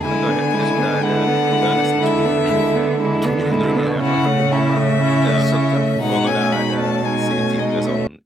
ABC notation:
X:1
M:4/4
L:1/16
Q:1/4=60
K:E
V:1 name="Violin"
g4 f4 e4 z4 | f2 e6 f g b a g2 d e |]
V:2 name="Violin"
E =D E D E D E D E D E D E D E D | E C E C E C E C D C D C D C D C |]
V:3 name="Viola"
G, B, G, B, G, B, G, B, G, B, G, B, G, B, G, B, | C A, C A, C A, C A, G, A, G, A, G, A, G, A, |]
V:4 name="Cello" clef=bass
=D,16 | C,8 B,,8 |]